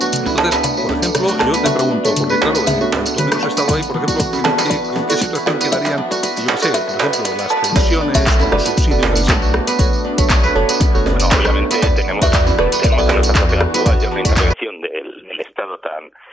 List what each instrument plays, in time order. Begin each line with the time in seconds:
Already playing: analog synth pad A3 B3 D4, kora B3 D4 B4, kalimba F#5
0.01 sub bass B1, synth stab B3 D4 F#4 A4 C#5, kora F#4, closed hi-hat, tambourine
0.12 closed hi-hat, mid tom, tambourine
0.26 kora E4, tambourine, djembe tone
0.38 sub bass F#1, kora B3, synth stab B3 D4 F#4 A4 C#5, kalimba A5, djembe slap
0.51 kora B3, closed hi-hat, tambourine, djembe slap
0.63 kalimba F#5, closed hi-hat, mid tom, tambourine
0.77 sub bass F#1, kora B3, synth stab B3 D4 F#4 A4 C#5, tambourine
0.89 kora D4, djembe tone
1.02 closed hi-hat, tambourine
1.15 sub bass B1, synth stab B3 D4 F#4 A4 C#5, kora D4, cross-stick, closed hi-hat, mid tom, tambourine
1.27 kora F#4, closed hi-hat, tambourine
1.39 kalimba A5, cross-stick, djembe slap
1.54 kora B3, closed hi-hat, tambourine
1.65 sub bass B1, synth stab B3 D4 F#4 A4 C#5, kora F#4, kalimba E5, closed hi-hat, mid tom, tambourine
1.79 closed hi-hat, tambourine
1.91 kora D4
2.05 sub bass B1, kora A3, synth stab B3 D4 F#4 A4 C#5, closed hi-hat, tambourine
2.16 closed hi-hat, mid tom, tambourine
2.29 kora B4, tambourine
2.42 sub bass F#1, synth stab B3 D4 F#4 A4 C#5, kora D4, kalimba F#5, djembe slap
2.55 kora B3, closed hi-hat, tambourine
2.66 kalimba E5, closed hi-hat, mid tom, tambourine, djembe tone
2.81 sub bass F#1, synth stab B3 D4 F#4 A4 C#5, kora F#4, tambourine
2.92 kora D4, djembe slap, djembe tone
3.06 closed hi-hat, tambourine
3.18 sub bass B1, synth stab B3 D4 F#4 A4 C#5, kora B4, closed hi-hat, mid tom, tambourine
3.31 kora A3, cross-stick, closed hi-hat, tambourine
3.43 kalimba F#5
3.57 kora B3, closed hi-hat, tambourine
3.68 sub bass E2, analog synth pad E3 F#4, kora B3, synth stab B3 E4 F#4 A4 D5, kalimba F#5, kick, closed hi-hat, mid tom, tambourine
3.82 closed hi-hat, tambourine
3.94 kora D4, mid tom
4.08 sub bass E2, synth stab B3 E4 F#4 A4 D5, kora F#4, kick, closed hi-hat, tambourine
4.20 kick, closed hi-hat, mid tom, tambourine
4.33 kora E4, tambourine, djembe tone
4.44 synth stab B3 E4 F#4 A4 D5, kora B3, kalimba A5, mid tom, djembe slap
4.58 kora B3, closed hi-hat, tambourine, djembe slap
4.70 synth stab B3 E4 F#4 D5, kora B3, kalimba D5, kick, closed hi-hat, mid tom, tambourine
4.84 sub bass B1, tambourine
4.96 kora D4, mid tom, djembe tone
5.09 synth stab B3 E4 F#4 A4 D5, kora F#4, closed hi-hat, tambourine
5.21 sub bass E2, kick, closed hi-hat, mid tom, tambourine
5.35 kora E4, closed hi-hat, tambourine
5.46 kora B3, synth stab B3 E4 F#4 A4 D5, kalimba F#5, mid tom, djembe slap
5.60 kora B3, closed hi-hat, tambourine
5.72 sub bass E2, synth stab B3 E4 F#4 A4 D5, kora B3, kalimba E5, kick, closed hi-hat, mid tom, tambourine
5.85 closed hi-hat, mid tom, tambourine, djembe slap
5.97 kora D4, mid tom
6.11 sub bass E2, synth stab B3 E4 F#4 A4 D5, kora F#4, kick, closed hi-hat, mid tom, tambourine
6.23 kora B3, synth stab B3 E4 F#4 A4 D5, kick, closed hi-hat, mid tom, tambourine
6.36 closed hi-hat, mid tom, tambourine
6.48 kora D4, kalimba F#5, mid tom, djembe slap
6.62 synth stab B3 E4 F#4 A4 D5, kora F#4, closed hi-hat, mid tom, tambourine
6.73 synth stab B3 E4 F#4 A4 D5, kora B3, kalimba E5, kick, closed hi-hat, mid tom, tambourine, swell, djembe tone
6.81 mid tom
6.87 sub bass B1, mid tom, tambourine
6.94 mid tom
6.99 kora B3, synth stab B3 E4 F#4 A4 D5, mid tom, djembe slap, djembe tone
7.06 mid tom
7.13 closed hi-hat, mid tom, tambourine
7.19 mid tom
7.25 sub bass E2, kora B3, synth stab B3 E4 F#4 A4 D5, kick, closed hi-hat, mid tom, tambourine
7.32 mid tom
7.39 closed hi-hat, mid tom, tambourine
7.44 mid tom
7.50 synth stab B3 E4 F#4 A4 D5, kora B3, kalimba A5, mid tom
7.57 mid tom
7.64 closed hi-hat, mid tom, tambourine
7.70 mid tom
7.75 sub bass B1, analog synth pad A3 B3 D4, synth stab B3 D4 F#4 A4 C#5, kora B3, kalimba D5, kick, closed hi-hat, tambourine, djembe slap
7.90 tambourine
8.01 kora D4
8.14 sub bass B1, synth stab B3 D4 F#4 A4 C#5, kora F#4, kalimba E5, kick, closed hi-hat, tambourine
8.27 kalimba F#5, kick, clap, closed hi-hat, tambourine
8.40 kora E4, tambourine, djembe tone
8.52 sub bass F#1, synth stab B3 D4 F#4 A4 D5, kora B3, kalimba D5, cross-stick
8.65 kora B3, closed hi-hat, tambourine
8.77 kick, closed hi-hat, tambourine
8.91 sub bass F#1, synth stab B3 D4 F#4 A4 D5, kora B3, tambourine
9.03 kora D4, djembe slap, djembe tone
9.15 closed hi-hat, tambourine
9.28 sub bass B1, synth stab B3 D4 F#4 A4, kora D4, kick, clap, closed hi-hat, tambourine
9.42 kora F#4, tambourine
9.54 cross-stick
9.67 kora B3, closed hi-hat, tambourine
9.79 sub bass B1, synth stab B3 D4 F#4 A4 C#5, kora F#4, kick, closed hi-hat, tambourine
9.93 tambourine
10.05 kora D4
10.18 sub bass B1, kora A3, synth stab B3 D4 F#4 A4 C#5, kick, closed hi-hat, tambourine
10.30 kick, clap, closed hi-hat, tambourine
10.43 kora B4, tambourine
10.55 sub bass F#1, synth stab B3 D4 F#4 A4 C#5, kora D4
10.69 kora B3, closed hi-hat, tambourine
10.80 kick, closed hi-hat, tambourine, djembe tone
10.94 sub bass F#1, synth stab B3 D4 F#4 A4 C#5, kora F#4, tambourine
11.06 kora D4, djembe tone
11.20 closed hi-hat, tambourine
11.31 sub bass B1, synth stab B3 D4 F#4 A4 C#5, kora B4, kick, clap, closed hi-hat, tambourine, djembe slap
11.44 kora A3, cross-stick, tambourine
11.71 kora B3, closed hi-hat, tambourine
11.82 sub bass E2, analog synth pad E3 F#4, synth stab B3 E4 F#4 A4 D5, kalimba D5, kick, closed hi-hat, tambourine, djembe slap
11.96 tambourine
12.08 kora D4
12.21 sub bass E2, synth stab B3 E4 F#4 A4 D5, kora F#4, kalimba E5, kick, closed hi-hat, tambourine
12.33 kalimba D5, kick, clap, closed hi-hat, tambourine
12.47 kora E4, tambourine, djembe tone
12.59 sub bass E1, synth stab B3 E4 F#4 A4 D5, kora B3, kalimba B4, cross-stick
12.72 kora B3, closed hi-hat, tambourine
12.83 kalimba D5, kick, closed hi-hat, tambourine
12.92 kalimba E5
12.98 sub bass B1, synth stab B3 E4 F#4 A4 D5, kora B3, kalimba D5, tambourine
13.09 kora D4, djembe slap, djembe tone
13.23 closed hi-hat, tambourine
13.35 sub bass E2, synth stab B3 E4 F#4 A4 D5, kora D4, kick, clap, closed hi-hat, tambourine
13.49 kora F#4, tambourine
13.61 cross-stick
13.74 kora B3, closed hi-hat, tambourine
13.86 sub bass E2, synth stab B3 E4 F#4 A4 D5, kora F#4, kick, closed hi-hat, tambourine
14.00 tambourine
14.11 kora D4
14.25 sub bass E2, kora A3, synth stab B3 E4 F#4 A4 D5, kick, closed hi-hat, tambourine
14.37 kick, clap, closed hi-hat, tambourine
14.50 kora B4, tambourine